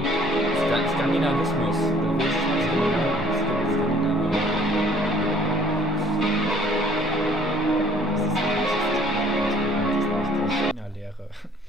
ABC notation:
X:1
M:4/4
L:1/8
Q:1/4=112
K:G#m
V:1 name="Overdriven electric guitar" clef=bass
[C,E,G,C]8 | [C,E,G,C]8 | [G,,D,G,B,D]6- [G,,D,G,B,D] [G,,D,G,B,D] | [G,,D,G,B,D]6- [G,,D,G,B,D] [G,,D,G,B,D] |
[C,^E,G,C]6- [C,E,G,C] [C,E,G,C] |]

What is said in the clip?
Ska Skandinavismus, oder wie heißt es noch? Skandinav Oh. Skan Skandinavlehre. Das ist, meines ist das Pendant dazu. Meins ist nämlich die China-Lehre